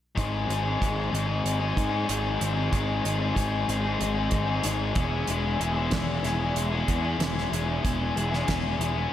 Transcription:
0.15 G#1 G#2 D#3 G#3 C4 D#4 G#4, kick, closed hi-hat
0.48 G#1 G#3 C4 D#4 G#4, closed hi-hat
0.64 G#3 C4 D#4 G#4
0.81 G#1 G#2 D#3 G#3 C4 D#4 G#4, kick, closed hi-hat
1.11 G#1 G#3 C4 D#4 G#4, closed hi-hat
1.27 G#3 C4 D#4 G#4
1.45 G#1, closed hi-hat
1.59 G#3 C4 D#4 G#4
1.76 G#2, kick, closed hi-hat
1.90 G#3 C4 D#4 G#4
2.06 G#1 G#2 D#3 G#3 C4 D#4 G#4, closed hi-hat
2.38 G#1 G#3 C4 D#4 G#4, closed hi-hat
2.55 G#3 C4 D#4 G#4
2.71 G#1 G#2 D#3 G#3 C4 D#4 G#4, kick, closed hi-hat
3.02 G#1 G#3 C4 D#4 G#4, closed hi-hat
3.18 G#3 C4 D#4 G#4
3.34 G#1 G#2 D#3 G#3 C4 D#4 G#4, kick, closed hi-hat
3.67 G#1 G#3 C4 D#4 G#4, closed hi-hat
3.83 G#3 C4 D#4 G#4
4.01 G#1, closed hi-hat
4.15 G#3 C4 D#4 G#4
4.31 G#1, kick, closed hi-hat
4.47 G#3 C4 D#4 G#4
4.62 G#1 G#2 D#3 G#3 C4 D#4 G#4, closed hi-hat
4.94 E1 E2 E3 G#3 B3 E4 G#4, kick, closed hi-hat
5.11 G#3 B3 E4 G#4
5.27 E1 E2 E3 G#3 B3 E4 G#4, closed hi-hat
5.59 E1 G#3 B3 E4 G#4, closed hi-hat
5.74 B3 E4 G#4
5.78 G#3
5.90 E1 E2 E3 G#3 B3 E4 G#4, kick, snare, closed hi-hat
6.23 E1 G#3 B3 E4 G#4, snare, closed hi-hat
6.39 G#3 B3 E4 G#4
6.55 E1, closed hi-hat
6.71 B3 E4 G#4
6.75 G#3
6.88 E2, kick, closed hi-hat
7.02 G#3 B3 E4 G#4
7.19 E1 E2 E3 G#3 B3 E4 G#4, snare, closed hi-hat
7.38 snare
7.51 E1 G#3 B3 E4 G#4, closed hi-hat
7.67 G#3 B3 E4 G#4
7.82 E1 E2 E3 G#3 B3 E4 G#4, kick, closed hi-hat
8.14 E1 G#3 B3 E4, closed hi-hat
8.18 G#4
8.30 G#3 B3 E4 G#4, snare
8.46 E1 E2 E3 G#3 B3 E4 G#4, kick, snare, closed hi-hat
8.78 E1 G#3 B3 E4 G#4, closed hi-hat
8.94 G#3 B3 E4 G#4

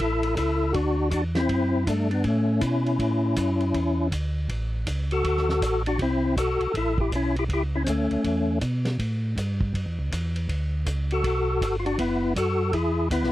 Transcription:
0.00 A1 E4 A4, kick, ride
0.23 ride
0.36 C#2 E4 A4, kick, hi-hat pedal, ride
0.73 D2 D4 F#4, kick, ride
1.11 E2 D4 F#4, kick, hi-hat pedal, ride
1.35 C4 E4, snare, ride
1.49 F#2, kick, ride
1.87 G2 A3 D4, kick, hi-hat pedal, ride
2.11 B3 D4, ride
2.24 A2 A3 C#4, kick, ride
2.61 B2 C#4 E4, kick, hi-hat pedal, ride
2.86 ride
2.99 A2, kick, ride
3.36 F#2, kick, hi-hat pedal, ride
3.60 ride
3.74 E2, kick, ride
4.11 D2, kick, hi-hat pedal, ride
4.49 A1, kick, ride
4.87 C#2, kick, hi-hat pedal, ride
5.11 F#4 A4, ride
5.24 D2, kick, ride
5.37 snare
5.49 snare
5.62 A1, kick, hi-hat pedal, ride
5.86 D4 F#4, ride
5.99 C2 C4 E4, kick, ride
6.37 B1 F#4 A4, kick, hi-hat pedal, ride
6.60 B1, ride
6.74 A1 E4 A4, kick, ride
6.98 E4 G4, kick
7.12 B1 C#4 E4, kick, hi-hat pedal, ride
7.36 E4 G4, ride
7.49 C#2, kick, ride
7.53 E4 G4
7.75 C#4 E4
7.84 D2 C4, kick, hi-hat pedal, ride
7.88 A3 C#4
8.11 D2, ride
8.24 E2, kick, ride
8.61 B2, kick, hi-hat pedal, ride
8.85 snare, ride
8.99 A2, kick, ride
9.36 G2, kick, hi-hat pedal, ride
9.61 kick
9.74 F#2, kick, ride
9.86 E2
9.99 C#2
10.11 E2, kick, hi-hat pedal, ride
10.36 ride
10.49 D2, kick, ride
10.86 C#2, kick, hi-hat pedal, ride
11.11 F#4 A4, ride
11.24 B1, kick, ride
11.61 G1, kick, hi-hat pedal, ride
11.79 F4
11.86 D4 F#4, ride
11.98 F#1 B3 E4, kick, ride
12.35 F#2 F#4 A4, kick, hi-hat pedal, ride
12.73 E2 E4 G#4, kick, ride
13.10 D2 B3 E4, kick, hi-hat pedal, ride
13.23 B1, snare

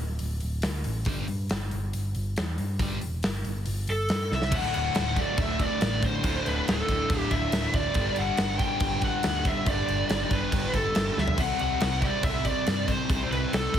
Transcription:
0.00 D1
0.19 D1, open hi-hat
0.40 D1, open hi-hat
0.62 D2, snare, open hi-hat
0.84 A1, open hi-hat
1.05 G1 G2 D3 G3, kick, open hi-hat
1.28 G2, open hi-hat
1.50 G1, snare, open hi-hat
1.71 G1, open hi-hat
1.93 G1, open hi-hat
2.15 G1, open hi-hat
2.36 E2, snare, open hi-hat
2.58 G2, open hi-hat
2.79 G1 G2 D3 G3, kick, open hi-hat
3.01 E1, open hi-hat
3.23 G1, snare, open hi-hat
3.45 G1, open hi-hat
3.66 G1, open hi-hat
3.87 G1 A4, open hi-hat
4.09 G2, snare, open hi-hat
4.31 C2 E5, snare
4.42 snare
4.51 D1 D2 A2 D3, kick, crash
4.55 F#5
4.74 D1 F#5, crash
4.95 D1, snare, crash
5.16 D2 A2 D3 D5, kick, crash
5.38 D1 E5, kick, crash
5.59 D5, kick, crash
5.81 A1, snare, crash
6.02 C5, kick, crash
6.23 D1 D2 A2 D3, kick, crash
6.46 D1 B4, crash
6.68 D1 A4, snare, crash
6.88 D1 D2 A2 D3, kick, crash
7.10 D1, kick, crash
7.19 G4
7.31 D1 E5, kick, crash
7.52 D1, snare, crash
7.73 D1 D5, kick, crash
7.94 G1 G2 D3 G3, kick, crash
8.16 G1 F#5, crash
8.37 G1, snare, crash
8.59 G2 D3 G3 G5, kick, crash
8.80 G1, kick, crash
9.01 F#5, kick, crash
9.23 D2, snare, crash
9.45 E5, kick, crash
9.65 G1 G2 D3 G3 D5, kick, crash
9.88 G1, crash
10.09 G1, snare, crash
10.31 G1 G2 D3 G3 B4, kick, crash
10.52 G1, kick, crash
10.73 G1 A4, kick, crash
10.95 G1, snare, crash
11.18 D2 E5, snare
11.28 floor tom
11.38 C2 C3 G3 C4 F#5, kick, crash
11.59 C2 F#5, crash
11.80 C2, snare, crash
12.02 C3 G3 C4 D5, kick, crash
12.23 C2 E5, kick, crash
12.45 D5, kick, crash
12.66 G2, snare, crash
12.88 C5, kick, crash
13.09 C2 C3 G3 C4, kick, crash
13.31 C2 B4, crash
13.53 C2 A4, snare, crash
13.74 C2 C4, kick, crash

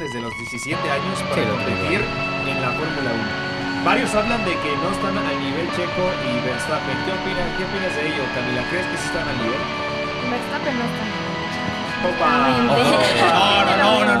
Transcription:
0.06 B5
0.12 B5
0.20 B5
0.28 B5
0.32 C#6
0.40 C#6
0.47 C#6
0.55 C#6
0.63 C#6
0.72 F#2 C#3 F#3 A3 C#4 C#5
0.82 C#5
0.90 C#5
0.98 C#5
1.07 C#5
1.14 F#3 A3 C#4 D5
1.23 D5
1.32 D5
1.41 D5
1.50 D5
1.54 C#3 F#3 A3 C#4 E5
1.65 E5
1.74 E5
1.81 E5
1.88 E5
1.95 F#2 C#3 F#3 A3 C#4 E5
2.04 E5
2.13 E5
2.19 E5
2.29 E5
2.37 E5
2.44 E5
2.53 E5
2.59 E5
2.69 E5
2.78 F#3 A3 C#4
2.82 F#5
2.90 F#5
2.98 F#5
3.06 F#5
3.14 F#5
3.19 F#2 C#3 F#3 A3 C#4 F#5
3.31 F#5
3.38 F#5
3.45 F#5
3.53 F#5
3.60 F#3 A3 C#4 F#5
3.68 F#5
3.76 F#5
3.84 F#5
3.91 F#5
3.99 F#5
4.03 C#3 F#3 A3 C#4 E5
4.13 E5
4.20 E5
4.28 E5
4.36 E5
4.43 F#2 C#3 F#3 A3 C#4 C#5
4.55 C#5
4.63 C#5
4.69 C#5
4.78 C#5
4.87 C#5
4.94 C#5
5.02 C#5
5.11 C#5
5.17 C#5
5.24 F#3 A3 C#4 C#5
5.66 D3 F#3 A3 D4 D5
5.77 D5
5.85 D5
5.93 D5
5.99 D5
6.08 F#3 A3 D4 D5
6.15 D5
6.24 D5
6.31 D5
6.40 D5
6.49 D3 F#3 A3 D4
6.53 F#5
6.60 F#5
6.69 F#5
6.76 F#5
6.86 F#5
6.90 D3 F#3 A3 D4 F#5
7.01 F#5
7.09 F#5
7.15 F#5
7.25 F#5
7.32 F#5
7.40 F#5
7.47 F#5
7.55 F#5
7.63 F#5
7.73 F#3 A3 D4 G#5
7.84 G#5
7.92 G#5
8.00 G#5
8.08 G#5
8.14 D3 F#3 A3 D4 G#5
8.24 G#5
8.31 G#5
8.40 G#5
8.47 G#5
8.55 A3 D4 G#5
8.59 F#3 G#5
8.71 G#5
8.79 G#5
8.86 G#5
8.94 D3 F#3 G#5
8.99 A3 D4 F#5
9.06 F#5
9.14 F#5
9.21 F#5
9.29 F#5
9.38 D3 F#3 A3 D4 D5
9.48 D5
9.55 D5
9.63 D5
9.72 D5
9.80 D5
9.89 D5
9.95 D5
10.04 D5
10.12 D5
10.20 F#3 A3 D4 D5
10.62 E3 G#3 B3 E4 B5
10.72 B5
10.80 B5
10.87 B5
10.95 B5
11.03 G#3 B3 E4 B5
11.11 B5
11.19 B5
11.27 B5
11.35 B5
11.42 E3 G#3 B3 B5
11.47 E4 B5
11.58 B5
11.66 B5
11.74 B5
11.82 E4 B5
11.86 E3 G#3 B3 G#5
11.95 G#5
12.04 G#5
12.11 G#5
12.18 G#5
12.27 G#5
12.34 G#5
12.42 G#5
12.51 G#5
12.57 G#5
12.67 G#3 B3 E4 F#5
12.79 F#5
12.87 F#5
12.96 F#5
13.04 E3 F#5
13.09 G#3 B3 E4 E5
13.20 E5
13.29 E5
13.35 E5
13.44 E5
13.50 G#3 B3 E4 E5
13.59 E5
13.67 E5
13.74 E5
13.82 E5
13.89 E3 E5

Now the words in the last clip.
desde los 17 años para Sí, competir en la Fórmula 1. Varios hablan de que no están al nivel Checo y Verstappen. ¿Qué, opina, ¿Qué opinas de ello, Camila? ¿Crees que sí están al nivel? Verstappen no está al nivel de Checo, Opa. sinceramente. Opa. No, no, no, digo.